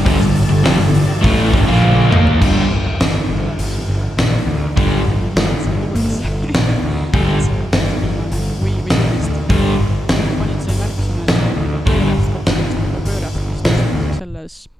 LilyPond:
<<
  \new Staff \with { instrumentName = "Tonewheel organ" } { \time 4/4 \key g \minor \tempo 4 = 102 <g d' a'>1 | r1 | r1 | r1 |
r1 | r1 | }
  \new Staff \with { instrumentName = "Overdriven electric guitar" } { \clef bass \time 4/4 \key g \minor <g, d>16 <g, d>8 <g, d>16 <f, c>16 <g, d>8 r16 <a, e a>8 <g, d>16 <bes, f bes>8. <ees bes ees'>8 | <g, d g>8 r2. r8 | <g, d g>8 r2. r8 | <g, d g>8 r2. r8 |
<g, d g>8 r2. r8 | <g, d g>8 r2. r8 | }
  \new Staff \with { instrumentName = "Picked electric bass" } { \clef bass \time 4/4 \key g \minor g,,16 g,,8 g,,16 f,,16 g,,8 r16 a,,8 g,,16 bes,,8. ees,8 | g,,8 g,,8 g,,8 g,,8 g,,8 g,,8 bes,,8 d,8 | g,,8 g,,8 g,,8 g,,8 g,,8 g,,8 bes,,8 d,8 | g,,8 g,,8 g,,8 g,,8 g,,8 g,,8 bes,,8 d,8 |
g,,8 g,,8 g,,8 g,,8 g,,8 g,,8 bes,,8 d,8 | g,,8 g,,8 g,,8 g,,8 g,,8 g,,8 bes,,8 d,8 | }
  \new DrumStaff \with { instrumentName = "Drums" } \drummode { \time 4/4 <hho bd>8 hho8 <hho sn>8 hho8 <hho bd>8 <hho bd>8 tommh8 toml16 tomfh16 | <cymc bd>4 <hho sn>4 hho4 <hho sn>4 | <hho bd>4 <hho sn>4 hho4 <hho sn>4 | <hho bd>4 <hho sn>4 hho4 <hho sn>4 |
<hho bd>4 <hho sn>4 hho4 <hho sn>4 | <hho bd>4 <hho sn>4 hho4 <hho sn>4 | }
>>